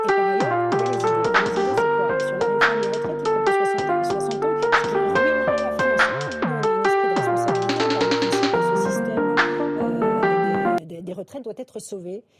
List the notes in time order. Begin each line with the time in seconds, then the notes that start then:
0.08 G4, closed hi-hat
0.40 A#2, closed hi-hat
0.51 F4
0.72 A#2 G4, closed hi-hat
0.79 closed hi-hat
0.86 closed hi-hat
0.93 closed hi-hat
1.00 A4, closed hi-hat
1.07 closed hi-hat
1.24 A#1 A#4, closed hi-hat
1.35 clap
1.46 A#1, closed hi-hat
1.56 G4, open hi-hat
1.67 A#2
1.77 G1 A#4, closed hi-hat
2.09 G1 C5
2.20 closed hi-hat
2.41 G1 A#4, closed hi-hat
2.62 clap, closed hi-hat
2.83 closed hi-hat
2.94 closed hi-hat
3.04 G1
3.25 A4, closed hi-hat
3.47 G4, closed hi-hat
3.78 G1, closed hi-hat
3.89 F4
4.10 G1 G4, closed hi-hat
4.31 closed hi-hat
4.42 A4
4.62 F1 A#4, closed hi-hat
4.73 G1, clap
4.84 G1, closed hi-hat
4.95 G4
5.05 G2
5.15 D2 C5, closed hi-hat
5.47 D2 D5
5.58 closed hi-hat
5.79 D2 C5, closed hi-hat
6.00 clap, closed hi-hat
6.11 D3
6.21 closed hi-hat
6.26 D2
6.32 closed hi-hat
6.42 D3
6.63 A4, closed hi-hat
6.85 G4, closed hi-hat
7.16 A#2, closed hi-hat
7.27 F4
7.48 A#2 G4, closed hi-hat
7.55 closed hi-hat
7.62 closed hi-hat
7.69 snare, closed hi-hat
7.76 A4, snare, closed hi-hat
7.83 closed hi-hat
7.90 snare
8.01 A#4, snare, closed hi-hat
8.11 snare
8.22 snare, closed hi-hat
8.32 G4, snare, open hi-hat
8.43 snare
8.53 G1 F3 A#4
8.75 G3
8.85 G1 C5
8.96 A#3
9.17 G1 D4 A#4
9.38 F4, clap
9.59 D4
9.80 G1 A#3
10.02 G3 A4
10.23 F3 G4
10.43 G3
10.54 G1
10.65 A#3 F4